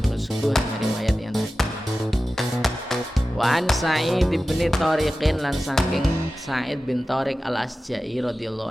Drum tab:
CC |----------------|----------------|--------------x-|----------------|
HH |x-oxxxoxx-oxx-ox|x-oxxxoxx-oxx-ox|x-oxxxoxxxoxx---|----------------|
TB |xxxxxxxxx-xxxxxx|xxxxxxxxx-xxxxxx|xxxxxxxxxxxxxx--|----------------|
CP |----x-------x---|--x-x-x-----x---|----x-------x---|----------------|
BD |o---o---o---o---|o---o---o---o---|o---o---o---o-o-|----------------|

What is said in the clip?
kunut subuh hanya riwayat yang tadi. Wa an Sa'id bin Tariqin lan saking Sa'id bin Tariq Al-Asja'i radhiyallahu